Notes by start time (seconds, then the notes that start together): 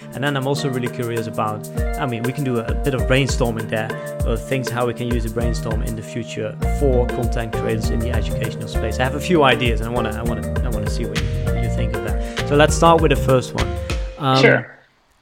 Already playing: D3 A3 F4 D5
0.13 shaker
0.26 shaker
0.42 shaker
0.54 D#3 A#3 F#4, shaker
0.59 D#5
0.64 G4
0.73 shaker
0.86 cross-stick, shaker
1.02 shaker
1.17 cross-stick, shaker
1.34 shaker
1.48 shaker
1.64 shaker
1.75 A#3 A#4 D5, kick, shaker
1.80 D#5
1.86 F5
1.94 shaker
2.08 shaker
2.24 cross-stick, shaker
2.38 shaker
2.55 shaker
2.68 kick, cross-stick, shaker
2.85 shaker
2.97 D#3 A#3 G4 D#5, kick, shaker
3.16 shaker
3.29 kick, cross-stick, shaker
3.45 shaker
3.59 cross-stick, shaker
3.76 shaker
3.87 D3 A3 F4, cross-stick, shaker
3.92 D5
4.07 shaker
4.20 kick, shaker
4.36 shaker
4.51 shaker
4.67 cross-stick, shaker
4.80 shaker
4.98 shaker
5.11 kick, cross-stick, shaker
5.27 shaker
5.39 D#3 A#3 G4, kick, shaker
5.44 D#5
5.58 shaker
5.71 kick, cross-stick, shaker
5.87 shaker
6.60 A#1 A#3 A#4 D5, kick, low conga, shaker
6.65 F5
6.78 shaker
6.93 C5, high conga
7.09 F4 A#4, cross-stick, high conga, shaker
7.23 kick, shaker
7.40 shaker
7.53 A#1 G4 C5, cross-stick, high conga, shaker
7.69 shaker
7.82 D#2 D#3 A#3 G4 D#5, kick, low conga, shaker
8.00 D5, high conga, shaker
8.14 kick, cross-stick, shaker
8.30 C2 C5, high conga, shaker
8.44 A#4, cross-stick, shaker
8.61 shaker
8.72 D2 D3 A3 F4 C5, low conga, shaker
8.77 D5
8.91 C5, shaker
9.05 C5, low conga, shaker
9.21 shaker
9.35 D5, high conga
9.52 D4 A4, cross-stick, high conga, shaker
9.65 kick, shaker
9.82 shaker
9.96 D2 G4 C5, high conga, shaker
10.12 shaker
10.23 D#2 D#3 A#3 F4, low conga, shaker
10.28 D#5
10.33 G4
10.43 D5, high conga, shaker
10.56 kick, cross-stick, shaker
10.72 G2 C5, high conga, shaker
10.86 kick, cross-stick, shaker
11.03 A#4, shaker
11.16 F1 A#4, kick, clap, mid tom, low conga, shaker
11.34 shaker
11.45 A#1 A#3 A#4 D5, kick, low conga, shaker
11.50 E5
11.56 F5
11.63 shaker
11.78 C5, high conga
11.94 F4 A#4, cross-stick, high conga, shaker
12.08 kick, shaker
12.25 shaker
12.38 A#1 G4 C5, cross-stick, clap, high conga, shaker
12.54 shaker
12.67 D#2 D#3 D#4 F#4 A#4, kick, low conga, shaker
12.75 G4
12.85 D5, high conga, shaker
12.98 kick, cross-stick, shaker
13.15 C2 C5, high conga, shaker
13.29 A#4, cross-stick, shaker
13.46 shaker
13.59 D2 F4 C5, clap, mid tom, low conga, shaker
13.76 C5, shaker
13.90 kick, snare
14.37 D4